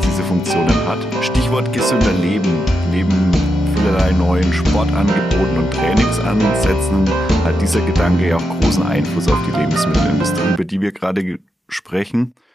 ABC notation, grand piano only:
X:1
M:4/4
L:1/8
Q:"Swing" 1/4=91
K:F
V:1 name="Grand piano"
z g _e c2 [=Bc]3- | [=Bc]3 z4 z | z g _e c2 [=Bc]3- | [=Bc]3 z (3c' f _e (3f c G |]
V:2 name="Grand piano"
z4 z [G,B,CE]3 | z3 [F,A,C_E] z3 [G,B,CG]- | [G,B,CG]2 z [G,B,CE] z2 [G,B,CD] z | [F,A,C_E] z6 [F,A,CE] |]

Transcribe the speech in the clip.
diese Funktionen hat. Stichwort gesünder Leben. Neben vielerlei neuen Sportangeboten und Trainingsansätzen hat dieser Gedanke ja auch großen Einfluss auf die Lebensmittelindustrie, über die wir gerade sprechen.